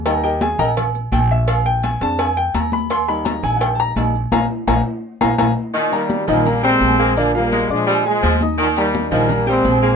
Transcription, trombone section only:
\new Staff \with { instrumentName = "Trombone section" } { \clef bass \time 4/4 \key ees \major \tempo 4 = 169 r1 | r1 | r1 | r1 |
<bes, ees>8 <ees g>4 <g bes>4 <aes c'>4. | <f bes>8 <g bes>4 <f aes>4 <f aes>4 r8 | <bes, ees>8 <ees g>4 <g bes>4 <aes c'>4. | }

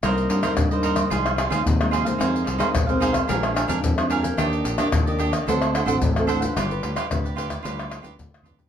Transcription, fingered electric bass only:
\new Staff \with { instrumentName = "Fingered electric bass" } { \clef bass \time 4/4 \key c \minor \tempo 4 = 110 c,8 g,16 r16 g,4 c,8. ees,16 ees,4 | f,8 c,16 r16 b,,4 bes,,8. f,16 f,4 | ees,8 bes,,16 r16 ees,4 d,8. a,,16 a,,4 | g,,8 d,16 r16 d,4 d,8. d,16 d,4 | }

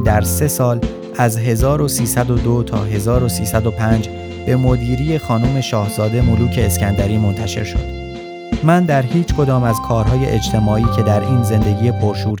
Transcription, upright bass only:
\new Staff \with { instrumentName = "Upright bass" } { \clef bass \time 4/4 \key f \major \tempo 4 = 78 f,8 r4. c,2 | f,8 f,4. c,8 r4. | f,8 f,4. c,8 r4. | c,8 c,4. g,2 | }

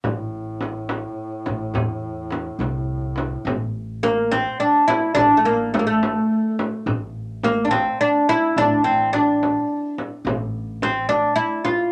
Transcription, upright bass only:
\new Staff \with { instrumentName = "Upright bass" } { \clef bass \time 3/4 \tempo 4 = 106 a,,2 r8 a,,8 | e,4. c,4. | a,,2 r4 | a,,2 r4 |
a,,2 r4 | a,,2 r4 | a,,2 r4 | }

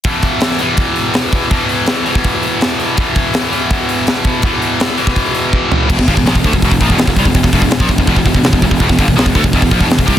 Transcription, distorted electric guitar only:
\new Staff \with { instrumentName = "Distorted electric guitar" } { \clef bass \time 4/4 \key c \major \tempo 4 = 165 <e, b, e>4. <e, b, e>2~ <e, b, e>8 | <e, b, e>4. <e, b, e>2~ <e, b, e>8 | <e, b, e>4. <e, b, e>2~ <e, b, e>8 | <e, b, e>4. <e, b, e>2~ <e, b, e>8 |
<e, b,>16 <e, b,>16 <g, d>16 <e, b,>16 <ais, f>16 <e, b,>16 <d a>16 <e, b,>16 <e, b,>16 <e, b,>16 <ais, f>16 <e, b,>16 <e, b,>16 <e, b,>16 <c g>16 <e, b,>16 | <e, b,>16 <e, b,>16 <e, b,>16 <e, b,>16 <e, b,>16 <ais, f>16 <e, b,>16 <e, b,>16 <e, b,>16 <e, b,>16 <e, b,>16 <e, b,>16 <e, b,>16 <e, b,>16 <e, b,>16 <e, b,>16 | <e, b,>16 <e, b,>16 <g, d>16 <e, b,>16 <ais, f>16 <e, b,>16 <d a>16 <e, b,>16 <e, b,>16 <e, b,>16 <ais, f>16 <e, b,>16 <e, b,>16 <e, b,>16 <c g>16 b,16 | }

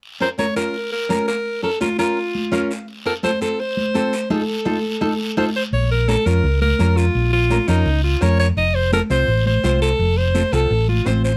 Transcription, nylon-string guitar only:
\new Staff \with { instrumentName = "Nylon-string guitar" } { \time 4/4 \key bes \minor \tempo 4 = 169 << { r1 | r2. f''4 | r1 | <ees' f' a'>8 r8 <ees' f' a'>8 r8 <ees' f' a'>8 r8 <ees' f' a'>8 r8 |
r1 | r1 | r1 | r1 | } \\ { r8 <des' f' bes'>8 <des' f' bes'>8 <des' f' bes'>8 r4 <des' f' bes'>8 r8 | r8 <des' f' bes'>8 <des' f' bes'>8 <des' f' bes'>8 r4 <des' f' bes'>8 r8 | r8 <c' f' a'>8 <c' f' a'>8 <c' f' c''>8 r4 <c' f' a'>8 r8 | r1 |
r4 <des' f' bes'>8 <des' f' bes'>8 r4 <des' f' bes'>8 r8 | r4 <des' f' bes'>8 <des' f' bes'>8 r4 <des' f' bes'>8 r8 | r4 <c' f' a'>8 <c' f' c''>8 r4 <c' f' c''>8 r8 | r4 <c' f' a'>8 <c' f' a'>8 r4 <c' f' c''>8 r8 | } >> }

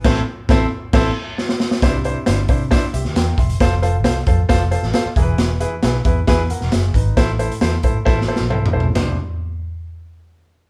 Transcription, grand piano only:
<<
  \new Staff \with { instrumentName = "Grand piano" } { \time 4/4 \key a \phrygian \tempo 4 = 135 << { r1 | r2 r8 <g' e''>8 <bes' g''>8 <e'' c'''>8~ | <e'' c'''>8 r2. r8 | r2 r8 <bes' fis''>8 <gis' e''>8 <ees' b'>8~ |
<ees' b'>8 r2. r8 | r1 | } \\ { <a, c' e' a' c''>8 r8 <c' e' a' c''>8 r8 <c' e' a' c''>8 r4. | <d' e' c''>8 <d' e' c''>8 <d' e' c''>8 <d' e' c''>8 <d' e' c''>8 r4. | <f' a' c''>8 <f' a' c''>8 <f' a' c''>8 <f' a' c''>8 <f' a' c''>8 <f' a' c''>8 <f' a' c''>8 <e' gis' bes' b'>8~ | <e' gis' bes' b'>8 <e' gis' b'>8 <e' gis' b'>8 <e' gis' b'>8 <e' gis' b'>8 r4. |
<e' a' c''>8 <e' a' c''>8 <e' a' c''>8 <e' a' c''>8 <e' a' c''>8 <e' a' c''>8 <e' a' c''>8 <e' a' c''>8 | <d' e' c''>8 r2. r8 | } >> }
  \new Staff \with { instrumentName = "Grand piano" } { \clef bass \time 4/4 \key a \phrygian r1 | c4. r2 r8 | r2. r8 e8~ | e4 r2. |
a,4. r2 r8 | c,8 r2. r8 | }
>>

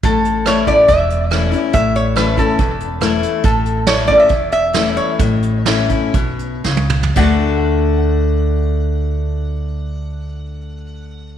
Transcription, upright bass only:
\new Staff \with { instrumentName = "Upright bass" } { \clef bass \time 4/4 \key a \mixolydian \tempo 4 = 131 a,,2 e,,2 | a,,2 e,,2 | a,,2 e,,2 | a,,2 b,,4 cis,4 |
d,1~ | d,1 | }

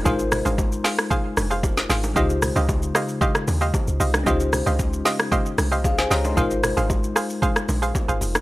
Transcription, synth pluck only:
\new Staff \with { instrumentName = "Synth pluck" } { \time 4/4 \key aes \major \tempo 4 = 114 <aes' c'' f''>16 r8 <aes' c'' f''>8. <aes' c'' f''>8 <aes' c'' f''>8. <aes' c'' f''>16 r8 <aes' c'' f''>16 r16 | <g' c'' ees'' f''>16 r8 <g' c'' ees'' f''>8. <g' c'' ees'' f''>8 <g' c'' ees'' f''>8. <g' c'' ees'' f''>16 r8 <g' c'' ees'' f''>16 r16 | <g' c'' ees'' f''>16 r8 <g' c'' ees'' f''>8. <g' c'' ees'' f''>8 <g' c'' ees'' f''>8. <g' c'' ees'' f''>16 r8 <g' c'' ees'' f''>16 r16 | <aes' c'' f''>16 r8 <aes' c'' f''>8. <aes' c'' f''>8 <aes' c'' f''>8. <aes' c'' f''>16 r16 <aes' c'' f''>16 r8 | }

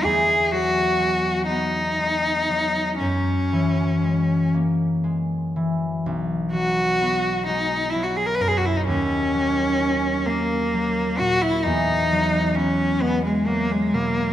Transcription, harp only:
\new Staff \with { instrumentName = "Harp" } { \clef bass \time 6/8 \key b \major \tempo 4. = 42 <e, fis b>8 fis8 gis8 b8 gis8 fis8 | fis,8 e8 gis8 ais8 gis8 e8 | b,,8 fis8 b8 gis8 fis8 fis,8 | dis,8 fis8 cis'8 ais8 fis8 ais,8 |
e,8 fis8 b8 gis8 fis8 b,8 | }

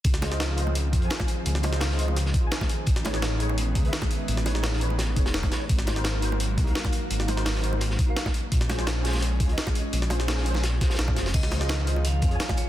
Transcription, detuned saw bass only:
\new Staff \with { instrumentName = "Detuned saw bass" } { \clef bass \time 4/4 \key des \major \tempo 4 = 170 des,2~ des,8 f,8 r4 | des,2~ des,8 r4. | a,,2~ a,,8 cis,8 r4 | a,,2~ a,,8 e,,4 r8 |
aes,,2~ aes,,8 c,8 r4 | aes,,2~ aes,,8 r4. | bes,,2~ bes,,8 des,8 r4 | bes,,2~ bes,,8 r8 bes,,8 f,,8 |
des,2~ des,8 f,8 r4 | }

